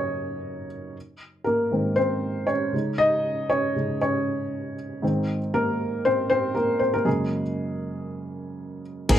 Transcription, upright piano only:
Already playing: F#2 C#3 A#3 C#4 D#4 C#5 D#5
1.44 A#3 A#4
1.71 G#2 D#3 C4
1.96 C4 C5
2.47 C#4 C#5
2.72 C#3 G#3 D#4
2.98 D#4 D#5
3.50 C#4 C#5
3.76 C#3 G#3 D#4
4.02 C#4 C#5
5.02 G#2 D#3 C4
5.54 A#3 A#4
6.05 C4 C5
6.30 C4 C5
6.55 A#3 A#4
6.79 C4 C5
6.94 A#3 A#4
7.05 F#2 C#3 G#3 A#3 G#4
9.09 G#2 A#3 C4 D#4 G#4

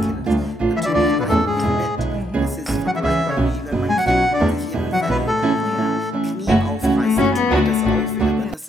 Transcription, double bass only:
0.09 C2
0.26 D2
0.61 A1
0.95 D2
1.30 E2
1.64 E2
1.99 B1
2.16 B1
2.33 C#2
2.69 G#1
3.04 C#2
3.38 B1
3.73 F#1
4.07 B1
4.40 E2
4.76 E2
5.09 B1
6.48 F#1
6.83 C#2
7.17 F#1
7.51 D2
7.86 A1
8.20 D2

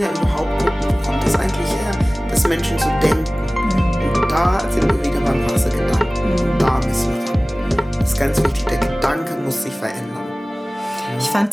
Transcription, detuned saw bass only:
0.23 G1
1.78 A#1
2.01 G1
3.56 G1
3.78 G1
5.04 G1
5.56 G1
7.34 G1
8.90 D1

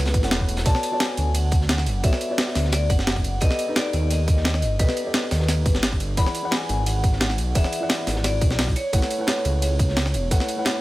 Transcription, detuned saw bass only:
Already playing: C#2
0.14 A1
0.23 E1
0.31 E1
0.66 B1
1.18 D2
1.86 F#1
2.04 B1
2.55 D2
2.90 F#1
3.42 B1
3.93 D#2
4.62 G1
4.80 B1
5.31 D#2
5.66 G1
6.17 E1
6.69 G#1
7.38 B1
7.55 E1
8.07 G#1
8.41 B1
8.93 A1
9.45 C#2
10.14 E1
10.31 A1

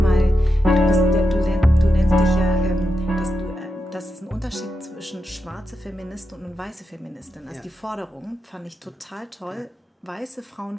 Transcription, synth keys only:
Already playing: G3 D4 F#4 A4
0.65 F#3 D4 E4 C#5
2.10 F#3 D4 E4 C#5
3.08 F#3 D4 E4 C#5
4.52 G3 C#4 F#4 B4
5.98 G3 C#4 F#4 B4
7.20 G3 C#4 F#4 C#5

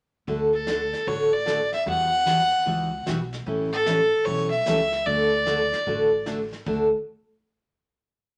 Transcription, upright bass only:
0.28 D2
1.07 A1
1.87 E2
2.67 C#2
3.08 B1
3.47 A1
4.27 B1
4.68 C#2
5.07 D2
5.87 A1
6.66 D2

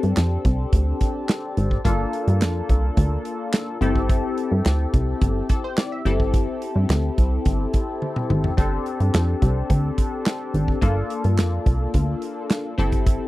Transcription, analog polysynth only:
Already playing: C4 D4 G4 A4
1.84 A#3 D4 F4 A4
3.81 C4 E4 G4 A4
5.50 A4
5.64 C5
5.78 D5
5.92 E5
6.05 C4 E4 G4 A4
8.57 C4 D4 G4 A4
10.81 A#3 D4 F4 A4
12.78 C4 E4 G4 A4

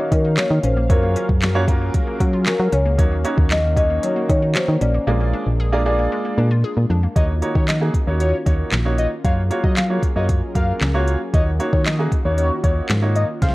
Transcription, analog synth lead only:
7.16 D#5
7.55 C#5
7.68 D#5
8.07 C#5
8.20 C#5
8.47 C#5
8.99 D#5
9.25 F5
9.64 D#5
9.77 F5
10.16 D#5
10.56 F5
11.34 D#5
11.73 C#5
11.86 D#5
12.25 C#5
12.38 C#5
12.64 C#5
13.16 D#5
13.42 F5

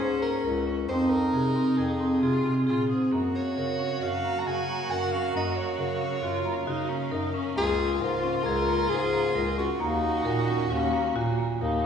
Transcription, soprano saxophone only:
0.00 C5
0.22 A#4
0.88 C5
1.10 A#4
1.77 G#4
3.35 C#5
4.03 F5
4.39 A#5
4.47 G#5
4.91 F#5
5.12 F5
5.36 D#5
5.56 C#5
7.58 G#4
8.01 F4
8.44 A#4
8.89 G#4
9.59 F#4

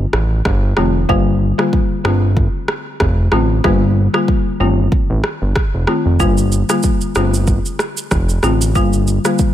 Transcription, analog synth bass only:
0.13 A1
0.46 G1
0.77 F1
1.09 G1
2.05 G1
3.01 F1
3.32 A1
3.64 G1
4.60 G1
5.10 A1
5.42 G1
5.74 F1
6.06 F1
6.20 G1
7.16 G1
8.12 F1
8.43 A1
8.75 G1

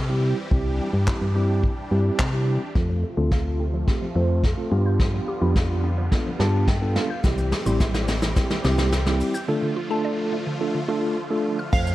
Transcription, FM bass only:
Already playing: C3
0.51 C2
0.93 G2
1.21 G2
1.91 G2
2.19 C3
2.76 F2
3.17 D2
4.15 F2
4.72 G2
5.42 F2
6.40 G2
7.24 C2
7.66 A1
8.64 C2
11.73 F2

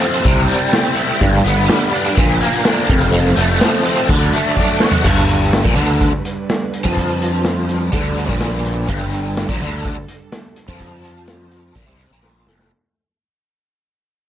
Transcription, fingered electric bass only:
0.25 C2
1.21 G1
1.44 G1
2.17 A#1
2.89 F1
3.37 F1
4.09 D2
5.05 G1
5.65 A#1
5.76 D2
6.85 F2
7.93 D2
8.29 A#1
8.89 G1
9.49 A#1
9.61 D2
10.68 F2
11.76 A#1
11.88 C2
12.11 A#1
12.47 F1

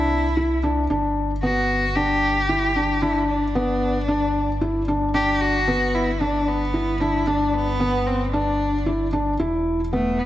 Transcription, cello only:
Already playing: E4
1.43 F#4
1.96 G4
3.02 E4
3.29 D4
5.15 G4
5.41 F#4
5.95 E4
6.21 D4
6.48 B3
7.01 E4
7.27 D4
7.54 B3
8.06 C4
8.33 D4
9.93 A3
10.19 B3

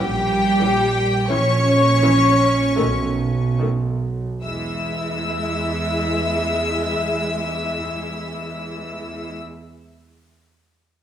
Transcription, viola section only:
0.59 E3 C#4
1.29 E3 C#4
2.02 E3 C#4
2.77 D#3 A3
3.60 D#3 A3
4.43 G#3 E4

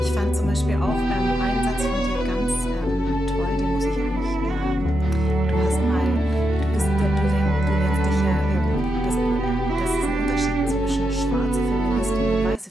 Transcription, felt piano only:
Already playing: D2 D3 G4 B4
0.00 F#4
0.21 G4
0.44 D3
0.65 G4
0.87 E2
1.09 B2
1.30 B4
1.52 B2
1.75 E4
1.96 D4
2.18 E4
2.40 B2
2.63 E4
2.86 F#2
3.07 C#3
3.30 A4
3.51 C#3
3.75 C#4
3.96 B3
4.17 C#4
4.40 C#3
4.62 C#4
4.85 D2
5.06 A2
5.28 A4
5.50 A2
5.71 D4
5.93 C#4
6.16 D4
6.38 A2
6.59 D4
6.80 D2
7.01 D3
7.24 B4
7.46 D3
7.67 D4
7.89 C#4
8.10 D4
8.32 D3
8.53 D4
8.74 E2
8.95 B2
9.17 B4
9.39 B2
9.60 G4
9.82 F#4
10.03 G4
10.25 B2
10.46 G4
10.67 F#2
10.89 C#3
11.10 A4
11.32 C#3
11.54 F#4
11.76 E4
11.98 F#4
12.19 C#3
12.42 F#4

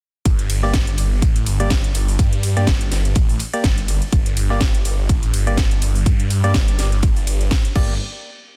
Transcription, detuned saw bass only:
0.25 G1
0.50 G1
0.74 G1
0.98 G1
1.22 A1
1.46 G1
1.84 G1
2.19 G2
2.57 G2
2.67 G1
2.92 G1
3.16 A1
3.64 G1
4.13 G1
4.37 G1
4.61 G1
4.85 G1
5.09 A1
5.34 G1
5.71 G1
6.06 G2
6.44 G2
6.55 G1
6.79 G1
7.03 G1
7.76 G1

